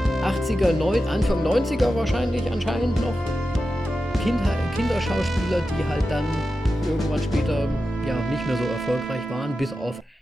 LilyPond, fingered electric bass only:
\new Staff \with { instrumentName = "Fingered electric bass" } { \clef bass \time 4/4 \key a \minor \tempo 4 = 98 c,8. c,8. c,4. d,8 f,,8~ | f,,8. f,,8. f,,8 f,,4 f,,8 e,,8 | e,,8. e,,8. e,,8 g,,4 a,,8 g,,8 | a,,1 | }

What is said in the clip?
80er, neun, Anfang 90er wahrscheinlich anscheinend noch. Kinder, Kinderschauspieler, die halt dann irgendwann später ja nicht mehr so erfolgreich waren, bis auf